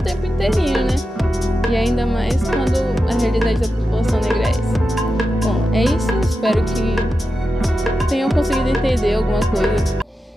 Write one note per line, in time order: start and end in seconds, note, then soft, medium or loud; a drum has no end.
0.00 0.96 E1 medium
0.00 2.98 E3 medium
0.00 0.47 G3 medium
0.00 2.97 G3 medium
0.00 0.27 E4 medium
0.00 0.51 E4 medium
0.00 0.53 F#4 medium
0.00 4.36 F#4 medium
0.00 2.98 B4 medium
0.00 kick medium
0.08 shaker medium
0.48 1.14 G3 medium
0.53 1.18 E4 medium
0.53 1.19 F#4 medium
0.53 kick loud
0.53 shaker medium
0.67 shaker soft
0.75 cross-stick loud
0.89 kick loud
0.89 shaker soft
0.97 shaker medium
1.16 2.27 G3 medium
1.16 2.29 E4 medium
1.16 kick loud
1.20 2.30 E1 loud
1.20 2.31 F#4 medium
1.33 shaker soft
1.42 shaker medium
1.64 cross-stick loud
1.86 shaker medium
2.30 2.55 D1 loud
2.30 kick loud
2.30 shaker medium
2.41 2.94 G3 medium
2.41 2.96 E4 medium
2.41 shaker soft
2.49 2.97 F#4 medium
2.49 cross-stick loud
2.53 2.96 G1 medium
2.67 kick loud
2.67 shaker soft
2.75 shaker medium
2.94 4.52 A1 medium
2.94 6.53 C3 medium
2.94 4.03 B3 medium
2.94 10.02 F#4 medium
2.94 10.02 F#5 medium
2.94 kick loud
2.98 4.07 C4 medium
2.98 4.09 A4 medium
3.11 shaker soft
3.19 shaker soft
3.26 6.53 A3 medium
3.41 10.02 B4 medium
3.41 cross-stick loud
3.52 7.57 E4 medium
3.56 kick medium
3.64 shaker medium
4.05 4.70 B3 medium
4.05 kick medium
4.05 shaker medium
4.09 4.73 C4 medium
4.09 4.75 A4 medium
4.22 shaker soft
4.30 cross-stick loud
4.45 kick loud
4.45 low woodblock medium
4.45 shaker soft
4.53 4.74 A1 medium
4.53 shaker medium
4.72 6.30 A1 loud
4.72 5.81 B3 medium
4.72 kick loud
4.76 5.85 C4 medium
4.80 5.87 A4 medium
4.89 shaker soft
4.97 low woodblock medium
4.97 shaker medium
5.20 cross-stick loud
5.42 low woodblock soft
5.42 shaker medium
5.82 6.49 B3 medium
5.82 kick medium
5.87 6.51 C4 medium
5.87 6.53 A4 medium
5.87 low woodblock medium
5.87 shaker medium
6.00 shaker soft
6.09 cross-stick medium
6.23 kick loud
6.23 shaker soft
6.31 shaker medium
6.45 7.59 G3 medium
6.45 low woodblock medium
6.53 8.08 E1 loud
6.53 10.02 E3 medium
6.53 7.62 E4 medium
6.53 7.64 F#4 medium
6.53 kick loud
6.67 shaker soft
6.75 shaker medium
6.84 10.02 G3 medium
6.98 10.02 F#4 medium
6.98 cross-stick loud
7.12 kick medium
7.20 shaker medium
7.60 8.26 G3 medium
7.60 kick loud
7.60 shaker medium
7.64 8.29 E4 medium
7.64 8.31 F#4 medium
7.78 shaker soft
7.86 cross-stick medium
8.00 kick loud
8.00 low woodblock medium
8.00 shaker soft
8.09 shaker medium
8.27 9.41 E1 medium
8.27 9.38 G3 medium
8.27 kick loud
8.31 9.40 E4 medium
8.31 9.42 F#4 medium
8.45 shaker soft
8.53 low woodblock medium
8.53 shaker medium
8.75 cross-stick loud
8.89 kick medium
8.97 shaker medium
9.42 9.66 D1 loud
9.42 kick medium
9.42 low woodblock medium
9.42 shaker medium
9.52 10.02 G3 medium
9.52 10.02 E4 medium
9.52 shaker soft
9.60 10.02 F#4 medium
9.64 10.02 G1 medium
9.64 cross-stick loud
9.78 kick loud
9.78 shaker soft
9.86 shaker medium